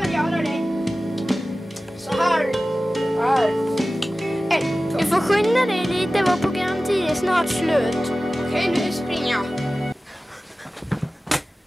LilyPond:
<<
  \new Staff \with { instrumentName = "Saxophone section" } { \time 12/8 \key e \dorian \tempo 4. = 48 << { r1. | <gis' fis''>1. | } \\ { r1. | d''2. e''2. | } >> }
  \new Staff \with { instrumentName = "Tine electric piano" } { \time 12/8 \key e \dorian e'8 <dis' e'>4 r4 <a' b' c''>8 <a' c''>8 <cis' a'>8 <cis' a'>8 <e' g'>8 <e' g'>8 e'8~ | e'2~ e'8 r2. r8 | }
  \new Staff \with { instrumentName = "Tine electric piano" } { \time 12/8 \key e \dorian <g b cis'>4. r4 <g cis' b'>8 r2. | <fis gis d'>4. r1 r8 | }
  \new Staff \with { instrumentName = "Tonewheel organ" } { \time 12/8 \key e \dorian <e g a cis'>1. | <gis b d' fis'>1. | }
  \new Staff \with { instrumentName = "Clean electric guitar" } { \time 12/8 \key e \dorian r4. <a, g b cis'>8 r2 r8 <a, g b cis'>8 r4 | <e gis d' fis'>8 r4 <e gis d' fis'>8 r2 r8 <e gis d' fis'>8 r4 | }
  \new Staff \with { instrumentName = "Fingered electric bass" } { \clef bass \time 12/8 \key e \dorian a,,8 r8 a,,8 a,,4. a,,4 a,,8 a,,4 fis,,8 | e,,8 r8 e,,8 e,,4. e,,4 e,,8 e,,4 cis,8 | }
  \new DrumStaff \with { instrumentName = "Drums" } \drummode { \time 12/8 <bd cymr>8 cymr8 <bd cymr>8 <cymr sn>8 cymr8 <bd cymr>8 <bd cymr>8 cymr8 cymr8 <cymr sn>8 cymr8 <cymr sn>8 | <bd cymr>8 cymr8 <bd cymr>8 <cymr sn>8 cymr8 <bd cymr>8 <bd cymr>8 cymr8 cymr8 <cymr sn>8 cymr8 cymr8 | }
>>